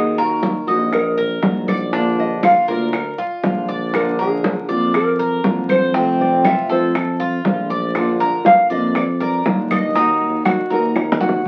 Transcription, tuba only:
0, 0, Header, 1, 2, 480
1, 0, Start_track
1, 0, Tempo, 501253
1, 1850, Time_signature, 4, 2, 24, 8
1, 10986, End_track
2, 0, Start_track
2, 0, Title_t, "Tuba"
2, 0, Program_c, 0, 58
2, 0, Note_on_c, 0, 39, 90
2, 587, Note_off_c, 0, 39, 0
2, 648, Note_on_c, 0, 34, 94
2, 1331, Note_off_c, 0, 34, 0
2, 1365, Note_on_c, 0, 34, 97
2, 2506, Note_off_c, 0, 34, 0
2, 2571, Note_on_c, 0, 38, 79
2, 3000, Note_off_c, 0, 38, 0
2, 3289, Note_on_c, 0, 34, 86
2, 4429, Note_off_c, 0, 34, 0
2, 4495, Note_on_c, 0, 41, 85
2, 5176, Note_off_c, 0, 41, 0
2, 5212, Note_on_c, 0, 41, 93
2, 6351, Note_off_c, 0, 41, 0
2, 6416, Note_on_c, 0, 41, 91
2, 7096, Note_off_c, 0, 41, 0
2, 7136, Note_on_c, 0, 34, 97
2, 8013, Note_off_c, 0, 34, 0
2, 8334, Note_on_c, 0, 41, 85
2, 9016, Note_off_c, 0, 41, 0
2, 9055, Note_on_c, 0, 39, 91
2, 10192, Note_off_c, 0, 39, 0
2, 10249, Note_on_c, 0, 39, 94
2, 10932, Note_off_c, 0, 39, 0
2, 10986, End_track
0, 0, End_of_file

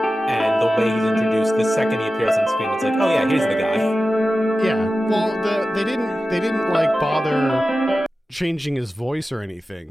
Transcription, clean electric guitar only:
0, 0, Header, 1, 2, 480
1, 0, Start_track
1, 0, Tempo, 744417
1, 1682, Time_signature, 12, 3, 24, 8
1, 5198, End_track
2, 0, Start_track
2, 0, Title_t, "Clean electric guitar"
2, 0, Program_c, 0, 27
2, 22, Note_on_c, 0, 67, 77
2, 246, Note_off_c, 0, 67, 0
2, 257, Note_on_c, 0, 64, 93
2, 483, Note_off_c, 0, 64, 0
2, 500, Note_on_c, 0, 57, 79
2, 724, Note_off_c, 0, 57, 0
2, 744, Note_on_c, 0, 57, 78
2, 1199, Note_off_c, 0, 57, 0
2, 1470, Note_on_c, 0, 76, 86
2, 1573, Note_off_c, 0, 76, 0
2, 1589, Note_on_c, 0, 72, 73
2, 1692, Note_off_c, 0, 72, 0
2, 1703, Note_on_c, 0, 67, 77
2, 1809, Note_off_c, 0, 67, 0
2, 1816, Note_on_c, 0, 60, 73
2, 1926, Note_off_c, 0, 60, 0
2, 1935, Note_on_c, 0, 64, 76
2, 2045, Note_off_c, 0, 64, 0
2, 2051, Note_on_c, 0, 60, 67
2, 2163, Note_off_c, 0, 60, 0
2, 2180, Note_on_c, 0, 55, 84
2, 2404, Note_off_c, 0, 55, 0
2, 2420, Note_on_c, 0, 57, 82
2, 3345, Note_off_c, 0, 57, 0
2, 4352, Note_on_c, 0, 76, 91
2, 4454, Note_off_c, 0, 76, 0
2, 4475, Note_on_c, 0, 72, 75
2, 4576, Note_off_c, 0, 72, 0
2, 4592, Note_on_c, 0, 67, 77
2, 4694, Note_off_c, 0, 67, 0
2, 4716, Note_on_c, 0, 60, 74
2, 4816, Note_off_c, 0, 60, 0
2, 4832, Note_on_c, 0, 64, 77
2, 4935, Note_off_c, 0, 64, 0
2, 4956, Note_on_c, 0, 60, 67
2, 5056, Note_off_c, 0, 60, 0
2, 5079, Note_on_c, 0, 55, 72
2, 5198, Note_off_c, 0, 55, 0
2, 5198, End_track
0, 0, End_of_file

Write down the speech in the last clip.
And the way he's introduced, the second he appears on screen, it's like, oh yeah, here's the guy. yeah. Well the they didn't they didn't like bother changing his voice or anything.